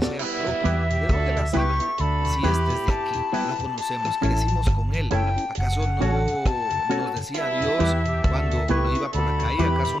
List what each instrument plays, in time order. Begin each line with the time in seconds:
0.01 tonewheel organ D2 A2, upright piano F#4 A4 D5, muted clean electric guitar stroke, snare
0.19 horn section G3 B3 E4, flute E5, crash
0.46 tonewheel organ E2 B2, closed hi-hat
0.64 fingered electric bass E2, tonewheel organ G3 B3 E4, clean electric guitar B3 E4 G4, upright piano E4 G4 B4, closed hi-hat
0.90 tonewheel organ E2 B2, horn section B3 E4 G4, closed hi-hat
1.09 fingered electric bass D2, horn section D4 F#4 A4, kick, cross-stick, closed hi-hat
1.35 tonewheel organ E2 B2, closed hi-hat
1.53 fingered electric bass C#2, tonewheel organ G3 B3 E4, clean electric guitar B3 E4 G4, horn section B3 E4 G4, upright piano E4 G4 B4, flute C#6, closed hi-hat
1.80 tonewheel organ B3 E4, upright piano G4 B4, closed hi-hat
1.98 fingered electric bass D2, horn section D4 F#4 A4, flute B5, closed hi-hat
2.25 tonewheel organ E2 B2, closed hi-hat
2.43 fingered electric bass E2, tonewheel organ G3 B3 E4, clean electric guitar B3 E4 G4, horn section B3 E4 G4, upright piano E4 G4 B4, closed hi-hat
2.70 tonewheel organ E2 B2, closed hi-hat
2.88 flute A5, kick, cross-stick, closed hi-hat
3.13 tonewheel organ E2 B2, closed hi-hat
3.32 tonewheel organ G3 B3 E4, clean electric guitar B3 E4 G4, upright piano E4 G4 B4, open hi-hat
3.59 tonewheel organ E2 B2, upright piano G4 B4, closed hi-hat
3.78 flute A5, closed hi-hat
4.04 tonewheel organ A2 E3, cross-stick, closed hi-hat
4.21 fingered electric bass A1, tonewheel organ A3 C#4 E4, clean electric guitar C#4 E4 A4, upright piano E4 A4 C#5, closed hi-hat
4.48 tonewheel organ A2 E3, closed hi-hat
4.67 fingered electric bass G1, kick, cross-stick, closed hi-hat
4.92 tonewheel organ A2 E3, closed hi-hat
5.11 fingered electric bass F#1, tonewheel organ A3 C#4 E4, clean electric guitar C#4 E4 A4, upright piano E4 A4 C#5, flute G5, cross-stick, closed hi-hat
5.36 tonewheel organ C#4 E4, upright piano A4 C#5, closed hi-hat
5.55 fingered electric bass F#1, flute F#5, closed hi-hat
5.81 tonewheel organ F#2 C#3, closed hi-hat
5.99 fingered electric bass A1, tonewheel organ A3 C#4 F#4, clean electric guitar C#4 F#4 A4, upright piano F#4 A4 C#5, closed hi-hat
6.26 tonewheel organ F#2 C#3, closed hi-hat
6.46 flute A5, kick, cross-stick, closed hi-hat
6.71 tonewheel organ F#2 C#3, closed hi-hat
6.89 tonewheel organ A3 C#4 F#4, clean electric guitar C#4 F#4 A4, upright piano F#4 A4 C#5, closed hi-hat
7.16 tonewheel organ F#2 C#3, upright piano A4 C#5, muted clean electric guitar stroke, closed hi-hat
7.34 horn section G3 B3 E4, flute E5, closed hi-hat
7.60 tonewheel organ E2 B2, closed hi-hat
7.79 fingered electric bass E2, tonewheel organ G3 B3 E4, clean electric guitar B3 E4 G4, upright piano E4 G4 B4, closed hi-hat
8.06 tonewheel organ E2 B2, horn section B3 E4 G4, closed hi-hat
8.24 fingered electric bass D2, horn section D4 F#4 A4, kick, cross-stick, closed hi-hat
8.50 tonewheel organ E2 B2, closed hi-hat
8.68 fingered electric bass C#2, tonewheel organ G3 B3 E4, clean electric guitar B3 E4 G4, horn section E4 G4 B4, upright piano E4 G4 B4, flute C#6, closed hi-hat
8.95 tonewheel organ B3 E4, closed hi-hat
9.13 fingered electric bass D2, horn section D4 F#4 A4, flute B5, closed hi-hat
9.40 tonewheel organ E2 B2, closed hi-hat
9.58 fingered electric bass E2, tonewheel organ G3 B3 E4, horn section B3 E4 G4, clean electric guitar B3 E4 G4, upright piano E4 G4 B4, closed hi-hat
9.85 tonewheel organ E2 B2, closed hi-hat